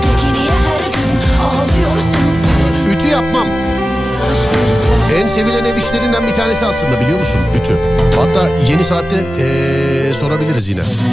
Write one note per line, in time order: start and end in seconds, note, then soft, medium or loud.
0.00 0.96 D#2 medium
0.00 0.95 G4 medium
0.00 0.93 C5 medium
0.00 0.92 G5 medium
0.95 3.38 E2 medium
0.95 1.75 C4 medium
0.95 1.74 C5 medium
0.95 1.73 G5 medium
1.74 2.55 E4 medium
1.74 2.55 C5 medium
1.74 2.55 G5 medium
2.56 3.79 E4 medium
2.56 4.18 C5 medium
2.56 4.18 G5 medium
3.38 4.19 C2 medium
3.77 4.19 G4 medium
4.19 7.45 D2 medium
4.19 5.03 A4 medium
4.19 5.00 D5 medium
4.19 5.00 G5 medium
5.01 5.84 G4 medium
5.01 7.44 D5 medium
5.01 7.45 G5 medium
5.83 6.24 C5 medium
6.23 7.49 B4 medium
7.48 9.15 E2 medium
7.48 8.73 A4 loud
7.48 9.10 C5 medium
7.48 8.32 G5 soft
8.31 9.18 F5 medium
8.72 9.15 G4 medium
9.13 10.04 F2 medium
9.13 10.03 F4 medium
9.13 10.01 C5 medium
9.13 10.03 E5 medium
10.01 10.59 A2 medium
10.01 10.13 A4 medium
10.01 10.59 C5 soft
10.01 10.59 E5 soft
10.12 10.21 B4 medium
10.20 10.30 A4 medium
10.28 10.41 B4 medium
10.39 10.49 A4 medium
10.48 10.58 B4 soft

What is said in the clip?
Peki niye her gün ağlıyorsun? Ütü yapmam. En sevilen ev işlerinden bir tanesi aslında biliyor musun? Ütü. Hatta yeni saatte ee, sorabiliriz yine.